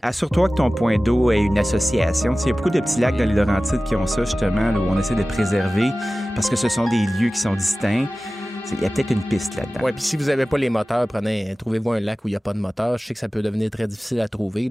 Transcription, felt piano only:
0.31 D#3
0.52 G3
0.74 C4
0.95 D#3
1.15 D#3
1.36 G3
1.58 D#4
1.80 C4
2.00 D#3
2.21 G#3
2.43 C#4
2.64 D#3
2.85 D#3
3.05 G#3
3.27 D#4
3.48 C#4
3.70 D#3
3.91 G3
4.11 A#3
4.32 D#3
4.53 D#3
4.75 G3
4.95 D#4
5.17 A#3

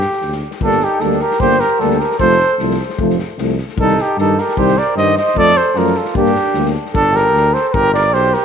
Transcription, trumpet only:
Already playing: G4
0.64 A4
0.84 G4
1.00 A4
1.21 A#4
1.41 C5
1.60 A#4
1.80 A4
2.00 A#4
2.19 C5
3.80 A4
4.02 G4
4.19 A4
4.40 A#4
4.58 C5
4.79 D5
4.97 D#5
5.18 D#5
5.38 D5
5.57 C5
5.78 A#4
5.97 A4
6.16 G4
6.95 A4
7.16 A#4
7.54 C5
7.69 C5
7.74 A#4
7.94 D5
8.14 C5
8.34 A#4

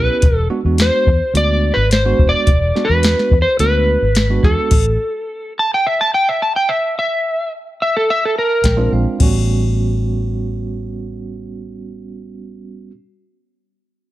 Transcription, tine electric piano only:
Already playing: B3 C#4 E4 G4
0.50 G#3 B3 D4 F#4
0.66 G#3 B3 D4 F#4
1.34 G#3 B3 D4 F#4
2.05 G#3 B3 D4 F#4
2.75 G#3 B3 D4 F#4
2.90 G#3 B3 D4 F#4
3.60 G#3 B3 D4 F#4
4.30 G#3 B3 D4 F#4
8.35 A5
8.64 G5
8.77 G#3 C4 D4 F4
8.93 F5
9.19 G3 B3 C#4 F#4

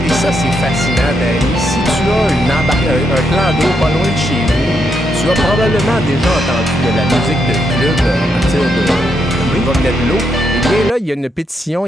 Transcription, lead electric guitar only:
0.10 G5
0.69 F5
1.55 A5
1.87 G5
2.46 F5
3.32 G5
3.63 F5
4.50 D#5
5.33 D5
6.84 G5
7.12 F5
7.71 D5
8.00 C5
8.60 C5
8.90 A4
10.34 D5
10.63 C5

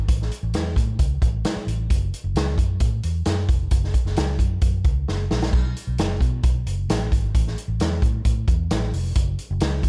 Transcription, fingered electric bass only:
0.09 A1
0.43 A1
0.54 E2
0.77 A2
0.99 C#2
1.22 A1
1.56 muted fingered electric bass stroke
1.67 A1
1.91 F#1
2.24 F#1
2.35 C#2
2.58 F#2
2.80 A2
3.04 E2
3.26 F#2
3.49 F1
3.71 F#1
4.05 F#1
4.17 C#2
4.39 F#2
4.62 F#2
4.85 C#2
5.09 F#1
5.31 A#1
5.53 B1
5.87 B1
5.99 F#1
6.21 B2
6.44 B1
6.66 F#1
6.89 A1
7.12 G#1
7.35 A1
7.68 A1
7.80 E2
8.02 A2
8.25 A2
8.48 E2
8.71 A1
8.94 F1
9.16 F#1
9.51 F#1
9.61 C#2
9.83 F#2

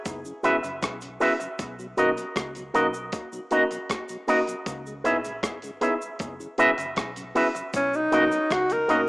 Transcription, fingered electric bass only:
0.06 F#1
0.45 G#1
0.64 F#1
0.83 B1
1.59 B1
1.98 B1
2.36 C#2
2.75 B1
4.66 C#2
5.05 A#1
5.43 G#1
6.20 F#1
6.58 G#1
6.78 F#1
6.97 B1
7.74 B1
8.12 B1
8.51 C#2
8.89 B1

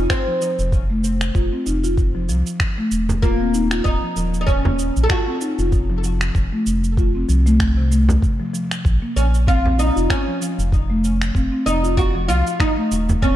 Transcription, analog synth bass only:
0.59 F1
1.35 F1
1.67 F1
2.29 C2
2.91 D#1
3.85 D#1
4.16 D#1
4.97 A#1
5.59 F1
6.35 F1
6.66 F1
7.29 C2
8.85 A#1
9.16 A#1
9.96 F1
10.59 F1
11.35 F1
11.66 F1
12.29 C2
12.91 D#1

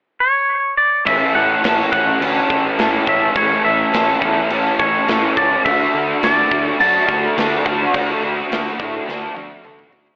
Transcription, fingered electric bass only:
1.07 A1
1.35 A2
1.64 A1
1.93 A1
2.20 D2
2.50 A1
2.78 A2
3.07 A1
3.36 A1
3.65 A1
3.94 A1
4.22 E2
4.50 A1
4.80 A1
5.08 A2
5.37 C#2
5.66 D2
5.94 D3
6.23 D2
6.51 D2
6.80 F#2
7.08 D2
7.37 D3
7.66 D2
7.95 D2
8.22 D2
8.51 D2
8.80 A2
9.09 D2
9.37 D2
9.66 D3
9.93 D2

